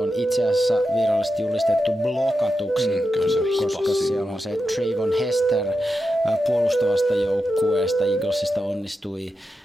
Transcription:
0.00 0.13 A4 medium
0.11 0.87 B4 medium
0.85 1.25 E5 loud
1.24 1.60 D5 medium
1.59 1.80 E5 loud
1.79 1.96 D5 medium
1.98 2.13 D5 medium
2.13 2.32 E5 medium
2.31 2.67 D5 loud
2.67 3.05 B4 medium
3.04 3.43 A4 medium
3.42 3.76 G4 medium
3.77 4.22 G4 loud
4.51 4.61 A4 medium
4.60 4.67 B4 medium
4.65 4.76 A4 medium
4.75 4.85 B4 medium
4.84 4.93 A4 medium
4.92 5.00 B4 medium
4.98 5.25 A4 medium
5.27 5.61 B4 medium
5.63 6.02 D5 medium
6.00 6.38 E5 medium
6.36 6.74 D5 loud
6.73 7.42 B4 loud
7.43 7.51 B4 medium
7.49 7.88 A4 medium
7.87 8.25 B4 medium
8.24 8.73 D5 medium

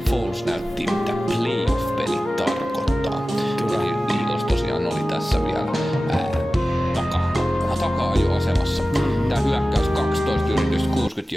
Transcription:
0.00 4.87 F4 medium
0.06 2.85 A#2 medium
0.06 2.84 A#2 medium
0.06 4.86 G#3 medium
0.06 4.87 C#4 medium
0.06 kick medium
0.06 closed hi-hat medium
0.46 1.26 F3 soft
0.46 cross-stick soft
0.46 closed hi-hat medium
0.87 2.43 G#3 soft
0.87 1.29 G4 medium
0.87 cross-stick medium
0.87 closed hi-hat medium
1.27 2.06 F3 soft
1.27 1.48 G#4 medium
1.27 closed hi-hat medium
1.46 1.67 A#4 medium
1.65 2.45 C#4 medium
1.65 2.07 C5 medium
1.65 kick medium
1.65 closed hi-hat medium
2.06 2.86 F3 medium
2.06 2.27 G#4 medium
2.06 closed hi-hat medium
2.26 2.47 A#4 medium
2.46 2.86 C#4 soft
2.46 2.88 C5 medium
2.46 cross-stick loud
2.46 closed hi-hat medium
2.87 6.51 A#2 medium
2.87 4.86 C#3 medium
2.87 3.09 A#4 medium
2.87 kick medium
2.87 closed hi-hat medium
3.08 3.27 G#4 medium
3.27 4.07 G#3 soft
3.27 4.50 G#4 medium
3.27 closed hi-hat medium
3.69 4.48 F4 soft
3.69 closed hi-hat medium
4.09 4.88 G#3 soft
4.09 cross-stick medium
4.09 closed hi-hat medium
4.49 4.89 F4 soft
4.49 4.92 A#4 medium
4.49 kick medium
4.49 closed hi-hat medium
4.90 5.71 D#3 medium
4.90 6.52 G#3 medium
4.90 6.52 C#4 medium
4.90 6.52 D#4 medium
4.90 5.65 G#4 medium
4.90 closed hi-hat medium
5.31 6.12 A#3 soft
5.31 kick medium
5.31 closed hi-hat medium
5.67 5.76 C5 medium
5.72 6.52 D#3 soft
5.72 6.16 A#4 medium
5.72 snare soft
5.93 high tom soft
6.13 6.53 A#3 soft
6.13 6.55 C#5 medium
6.13 mid tom medium
6.34 floor tom medium
6.53 7.11 F1 medium
6.53 9.77 F2 medium
6.53 11.08 C3 medium
6.53 9.73 F3 soft
6.53 11.08 G#3 medium
6.53 11.08 D#4 medium
6.53 9.73 F4 medium
6.53 6.98 C5 medium
6.53 kick medium
6.53 crash medium
6.94 8.96 G#3 medium
6.94 7.36 D#5 medium
6.94 cross-stick soft
6.94 closed hi-hat medium
7.14 7.34 F1 medium
7.34 8.12 F1 medium
7.34 10.57 C4 soft
7.34 8.13 D#4 soft
7.34 8.13 F4 soft
7.34 8.13 G#4 soft
7.34 7.74 C5 medium
7.34 cross-stick medium
7.34 closed hi-hat medium
7.76 8.17 C5 medium
7.76 closed hi-hat medium
8.15 8.92 F1 medium
8.15 8.93 D#4 soft
8.15 8.93 F4 soft
8.15 8.94 G#4 soft
8.15 9.38 A#4 medium
8.15 kick medium
8.15 closed hi-hat medium
8.55 kick medium
8.55 closed hi-hat medium
8.75 closed hi-hat soft
8.95 9.33 G1 medium
8.95 10.16 G#3 medium
8.95 9.74 D#4 soft
8.95 9.74 F4 soft
8.95 9.74 G#4 soft
8.95 cross-stick medium
8.95 closed hi-hat medium
9.36 9.74 C#2 medium
9.36 9.79 G#4 medium
9.36 closed hi-hat medium
9.76 10.33 D#2 medium
9.76 11.08 D#3 medium
9.76 10.71 G4 medium
9.76 11.08 G5 medium
9.76 kick medium
9.76 closed hi-hat medium
9.96 closed hi-hat soft
10.16 11.08 G#3 medium
10.16 closed hi-hat medium
10.36 10.55 D#2 medium
10.55 11.08 D#2 medium
10.55 11.08 C4 soft
10.55 11.08 C4 medium
10.55 11.08 G4 soft
10.55 11.08 G#4 soft
10.55 cross-stick loud
10.55 closed hi-hat medium
10.97 11.08 C5 loud
10.97 closed hi-hat medium

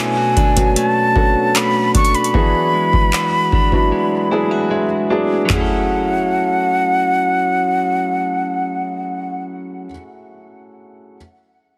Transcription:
0.00 2.34 B2 medium
0.00 0.56 F#3 loud
0.00 0.75 A3 medium
0.00 0.57 B3 loud
0.00 0.57 C#4 loud
0.00 0.58 D4 loud
0.00 0.17 E4 medium
0.00 1.17 A4 loud
0.00 0.78 G#5 medium
0.17 1.15 F#4 medium
0.37 1.94 D4 medium
0.37 kick medium
0.37 closed hi-hat soft
0.56 0.95 F#3 medium
0.56 0.95 B3 medium
0.56 0.96 C#4 medium
0.56 0.96 D4 medium
0.56 0.96 F#4 medium
0.56 kick medium
0.56 closed hi-hat medium
0.76 1.54 A3 medium
0.76 1.58 A5 loud
0.76 closed hi-hat medium
1.15 1.93 F#3 medium
1.15 1.93 B3 medium
1.15 1.94 C#4 medium
1.15 1.94 D4 medium
1.15 2.34 F#4 medium
1.15 1.94 A4 medium
1.15 kick loud
1.55 2.42 A3 medium
1.55 1.95 B5 medium
1.55 clap loud
1.55 closed hi-hat medium
1.95 2.77 D4 medium
1.95 2.17 C#6 loud
1.95 kick loud
1.95 closed hi-hat medium
2.05 closed hi-hat medium
2.14 4.71 B5 loud
2.14 closed hi-hat soft
2.24 closed hi-hat soft
2.34 5.84 E3 medium
2.34 3.24 F#3 medium
2.34 3.25 B3 medium
2.34 3.25 D4 medium
2.34 3.25 E4 medium
2.34 3.13 F#4 medium
2.34 3.25 G#4 loud
2.34 kick loud
2.74 3.91 G#3 medium
2.93 kick medium
3.13 4.31 F#4 medium
3.13 clap loud
3.52 5.09 D4 medium
3.52 kick medium
3.72 4.11 F#3 medium
3.72 4.11 B3 medium
3.72 4.11 D4 medium
3.72 4.12 E4 medium
3.72 4.12 F#4 medium
3.72 kick medium
3.92 4.70 G#3 medium
4.31 4.83 F#3 medium
4.31 4.83 B3 medium
4.31 4.83 D4 medium
4.31 4.51 E4 medium
4.31 4.84 E4 medium
4.31 4.84 G#4 medium
4.31 4.68 G#5 medium
4.51 5.56 F#4 medium
4.71 5.45 G#3 medium
4.71 5.46 E5 medium
5.10 5.36 F#3 medium
5.10 5.36 B3 medium
5.10 5.51 D4 medium
5.10 5.37 D4 medium
5.10 5.37 E4 medium
5.10 5.37 G#4 medium
5.45 9.87 F#3 medium
5.45 9.85 F#3 medium
5.45 9.87 A3 medium
5.50 9.93 C#4 medium
5.50 9.42 F#5 medium
5.50 kick medium
5.50 clap medium
5.50 floor tom medium
5.54 9.98 E4 medium
5.54 9.92 G#4 medium
5.61 10.02 A4 medium

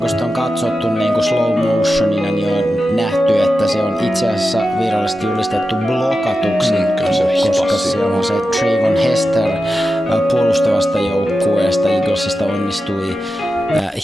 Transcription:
0.00 1.56 E3 medium
0.00 1.26 G#4 medium
0.00 0.34 E5 medium
0.05 0.66 C#4 medium
0.36 0.95 B3 medium
0.36 1.02 E5 loud
0.66 1.87 C#4 medium
0.96 2.77 B3 medium
0.96 1.62 D#5 loud
1.27 2.17 G#4 medium
1.57 3.99 E3 medium
1.57 2.20 C#5 loud
1.87 2.48 C#4 medium
2.18 3.68 G#4 medium
2.18 3.06 B4 medium
2.48 3.08 C#4 medium
2.78 3.37 B3 medium
3.08 4.29 C#4 medium
3.08 3.74 C#5 loud
3.39 4.05 B3 medium
3.69 4.06 G#4 medium
3.69 4.65 E5 loud
3.99 6.41 F#3 medium
4.30 4.90 C#4 medium
4.60 6.11 F#4 medium
4.60 5.23 F#5 loud
4.91 5.51 C#4 medium
5.20 5.80 A#3 medium
5.20 5.86 F#5 loud
5.51 6.72 C#4 medium
5.81 7.62 A#3 medium
5.81 6.46 E5 medium
6.11 6.27 E4 medium
6.27 7.01 F#4 soft
6.42 8.84 F#3 medium
6.42 7.07 D#5 loud
6.73 7.33 C#4 medium
7.03 8.53 F#4 medium
7.03 7.95 C#5 loud
7.33 7.93 C#4 medium
7.63 8.23 A#3 medium
7.93 9.15 C#4 medium
7.93 8.59 A#4 loud
8.24 8.90 A#3 medium
8.54 8.91 F#4 medium
8.54 9.50 C#5 loud
8.85 11.26 E3 medium
9.15 9.75 C#4 medium
9.45 10.96 G#4 medium
9.45 10.10 E5 loud
9.76 10.36 C#4 medium
10.06 10.65 B3 medium
10.06 11.01 C#5 medium
10.36 11.57 C#4 medium
10.66 11.33 B3 medium
10.97 11.87 G#4 medium
10.97 11.31 B4 medium
11.27 13.69 F3 medium
11.27 13.10 C#5 loud
11.57 12.17 C#4 medium
11.88 12.03 F#4 medium
12.03 13.38 G#4 medium
12.18 12.77 C#4 medium
12.48 13.08 A#3 medium
12.78 13.75 C#4 medium
13.09 13.76 A#3 medium
13.39 13.80 G#4 medium
13.39 13.73 F5 medium
13.69 13.80 D#3 medium
13.69 13.80 D#5 loud

